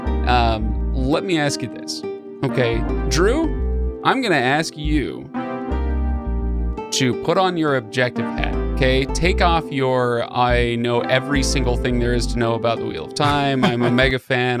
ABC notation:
X:1
M:4/4
L:1/16
Q:"Swing 16ths" 1/4=85
K:Am
V:1 name="Nylon-string guitar"
_B4 z2 G z _E3 G z4 | G3 A6 z6 z | _B4 z2 A z G3 G z4 | G3 A6 z6 z |
c4 z2 A z G3 G z4 |]
V:2 name="Synth keys"
[_B,D_EG]8 z6 [B,DEF]2 | [B,CEFG]8 z6 [B,CEG]2 | [_B,D_EG]8 z6 [B,DEG]2 | [B,CEG]8 z6 [B,CEG]2 |
[A,CEA]8 z6 [B,CEG]2 |]
V:3 name="Sub bass" clef=bass
C,,3 _B,,, B,,,2 z8 z ^G,,, | A,,,3 G,,, B,,,2 z4 z A,,, z4 | C,,3 _B,,, B,,,2 z8 z ^G,,, | A,,,3 G,,, B,,,2 z4 z A,,, z4 |
A,,,3 G,,, G,,,2 z8 z ^G,,, |]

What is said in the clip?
um, let me ask you this, okay, Drew? I'm going to ask you to put on your objective hat. Okay, take off your I know every single thing there is to know about the Wheel of Time. I'm a mega fan.